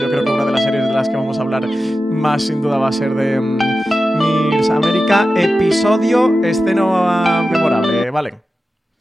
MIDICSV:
0, 0, Header, 1, 3, 480
1, 0, Start_track
1, 0, Tempo, 607903
1, 171, Time_signature, 12, 3, 24, 8
1, 6352, End_track
2, 0, Start_track
2, 0, Title_t, "Lead electric guitar"
2, 0, Program_c, 0, 29
2, 0, Note_on_c, 0, 71, 78
2, 178, Note_off_c, 0, 71, 0
2, 209, Note_on_c, 0, 74, 65
2, 423, Note_off_c, 0, 74, 0
2, 450, Note_on_c, 0, 76, 73
2, 1362, Note_off_c, 0, 76, 0
2, 2846, Note_on_c, 0, 79, 78
2, 3062, Note_off_c, 0, 79, 0
2, 3089, Note_on_c, 0, 76, 79
2, 3303, Note_off_c, 0, 76, 0
2, 3319, Note_on_c, 0, 74, 66
2, 3538, Note_off_c, 0, 74, 0
2, 3570, Note_on_c, 0, 69, 66
2, 3784, Note_off_c, 0, 69, 0
2, 3815, Note_on_c, 0, 74, 83
2, 4027, Note_off_c, 0, 74, 0
2, 4040, Note_on_c, 0, 69, 76
2, 4259, Note_off_c, 0, 69, 0
2, 4291, Note_on_c, 0, 67, 77
2, 4504, Note_off_c, 0, 67, 0
2, 4510, Note_on_c, 0, 64, 84
2, 5433, Note_off_c, 0, 64, 0
2, 5731, Note_on_c, 0, 79, 77
2, 5945, Note_off_c, 0, 79, 0
2, 5961, Note_on_c, 0, 76, 80
2, 6180, Note_off_c, 0, 76, 0
2, 6191, Note_on_c, 0, 74, 71
2, 6352, Note_off_c, 0, 74, 0
2, 6352, End_track
3, 0, Start_track
3, 0, Title_t, "Tonewheel organ"
3, 0, Program_c, 1, 16
3, 0, Note_on_c, 1, 59, 59
3, 0, Note_on_c, 1, 64, 61
3, 0, Note_on_c, 1, 67, 64
3, 141, Note_off_c, 1, 59, 0
3, 141, Note_off_c, 1, 64, 0
3, 142, Note_off_c, 1, 67, 0
3, 160, Note_on_c, 1, 57, 61
3, 162, Note_on_c, 1, 69, 54
3, 165, Note_on_c, 1, 60, 55
3, 165, Note_on_c, 1, 64, 59
3, 3016, Note_off_c, 1, 57, 0
3, 3017, Note_off_c, 1, 69, 0
3, 3019, Note_off_c, 1, 60, 0
3, 3019, Note_off_c, 1, 64, 0
3, 3045, Note_on_c, 1, 64, 57
3, 3047, Note_on_c, 1, 69, 61
3, 3049, Note_on_c, 1, 57, 57
3, 3049, Note_on_c, 1, 60, 59
3, 5900, Note_off_c, 1, 64, 0
3, 5901, Note_off_c, 1, 69, 0
3, 5902, Note_off_c, 1, 57, 0
3, 5902, Note_off_c, 1, 60, 0
3, 5915, Note_on_c, 1, 59, 63
3, 5915, Note_on_c, 1, 64, 60
3, 5918, Note_on_c, 1, 55, 64
3, 5919, Note_on_c, 1, 67, 62
3, 6352, Note_off_c, 1, 55, 0
3, 6352, Note_off_c, 1, 59, 0
3, 6352, Note_off_c, 1, 64, 0
3, 6352, Note_off_c, 1, 67, 0
3, 6352, End_track
0, 0, End_of_file